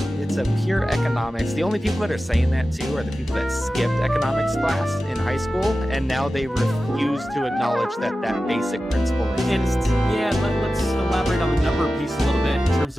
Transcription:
Already playing: G2
0.00 D#3 A#3 C#4 G4
0.29 G3 C#4 D#4 F4 A#4, ride
0.45 A2 D#3 A#3 C#4 G4, ride
0.77 G#4, kick
0.92 A#2 D#3 A#3 C#4 G4, snare, hi-hat pedal, ride
0.97 A#4
1.24 muted upright bass stroke
1.39 G#2 F3 G#3 A#3 C4 D#4 F4, ride
1.71 ride
1.85 F2 G#2 F3 A#3 C4, snare, hi-hat pedal, ride
2.32 D#2 G#2 F3 A#3 C4, ride
2.80 D2 G#2 F3 A#3 C4, snare, hi-hat pedal, ride
3.12 ride
3.27 C2 C3 G3 A#3 E4 A#4, ride
3.61 B4
3.74 A#1 C3 G3 A#3 E4, snare, hi-hat pedal, ride
3.79 C5
4.08 D5
4.21 A1 C3 G3 A#3 E4, ride
4.25 E5
4.53 A#3 C4 D4 E4 G4 F5
4.68 G1 C3 G3 A#3 E4, snare, hi-hat pedal, ride
4.72 D5
5.00 A4, ride
5.15 F1 F2 E3 A3 C4, ride
5.62 C2 F2 E3 A3 C4, snare, hi-hat pedal, ride
5.94 ride
6.10 F2 D#3 A3 C4, ride
6.41 muted upright bass stroke
6.48 B4
6.56 F2 A2 D#3 A3 C4, snare, hi-hat pedal, ride
6.61 C5
6.72 D#4
6.83 G4
6.88 A#3 C4 C#4 F4 G#4
6.96 C5
7.03 A#2 G#3 C#4 F4
7.07 C#5
7.19 F5
7.29 G#5
7.42 F#5
7.50 A#2 G#3 C#4 F4
7.54 G5
7.64 D#5
7.76 C5
7.85 G#4
7.93 A#4
7.97 G3 B3 F4 G#4 B4
8.12 G#4
8.22 G4
8.29 G3 B3 C4 D4 E4 F4 G#4 E5
8.35 F#4
8.44 G3 B3 D4 F4 G#4 B4 F5
8.48 F4
8.76 F3 B3 D4 F4 G#4 D5
8.90 C2 C3 G3 B3 C4 E4 G4 B4 E5, ride
9.37 B1 B2 C3 B3 E4 G4, snare, hi-hat pedal, ride
9.41 E4 B4 C5 G5
9.84 A1 B2 C3 B3 E4 G4, ride
9.88 E4 B4 C5 G5
10.16 muted upright bass stroke
10.31 G1 B2 C3 E3 A3 B3 E4 G4 C5 E5 A5, snare, hi-hat pedal, ride
10.78 C2 C3 A#3 E4 A4, ride
10.82 E4 G4 A#4 D5 G5
11.11 snare
11.25 A1 C3 A#3 E4 F4 A4, snare, hi-hat pedal, ride
11.30 D4 G4 A#4 F5
11.57 G3 A#3 D4 E4 E5, kick, crash
11.61 G4 A#4
11.72 D2 C3 A#3 E4 A4
12.06 A#3 E4 G4 A#4 D5 G5
12.19 C2 A#2 C3 E3 A3 A#3 E4 A4 D5 A5, snare, hi-hat pedal, ride
12.23 G4 E5
12.53 D4 F4 G4 A#4 F5
12.65 F2 F3 B3 E4 A4 C5 G5, ride
12.70 C4 G4

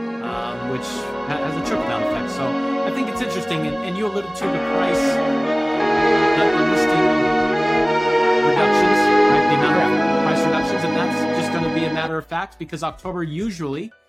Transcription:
Already playing: E2 F#3 G#3 A#3 C#4 G#4 A#4 C#5 G#5
0.24 F#2 G#3 B3 B4 C#5 F#5
0.95 C#3
1.28 A#3 C#4 C#5
1.62 A#3 B3 C#4 D#4 F#4 D#5
1.80 C#4 E4 E5
1.99 B3 D#4 D#5
2.17 G#3 B3 B4
2.33 A#3 C#4 C#5
3.03 F#3 A#3 A#4
4.41 D#2 A#3 C#4 A#4 C#5 D#5 F#5
5.10 A#2
5.44 A#3 D#4 D#5
5.80 A#3 E4 F#4 G#4 A#4 G#5
6.49 D#4 F#4 F#5
7.53 E4 G#4 G#5
7.86 F#4 A#4 A#5
8.55 G#1 G#2 D#4 G#4 B4 G#5
9.27 B2
9.60 D#4 F#4 F#5
9.97 B3 C#4 E4 G#4 E5
10.69 B3 D#4 D#5
11.46 B4
11.82 B4

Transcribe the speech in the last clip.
um, which ha- has a trickle down effect. So I think it's interesting, and, and you alluded to the price, um, the the listing reductions, right? The amount of Yeah. price reductions, and that's just going to be a matter of fact because October usually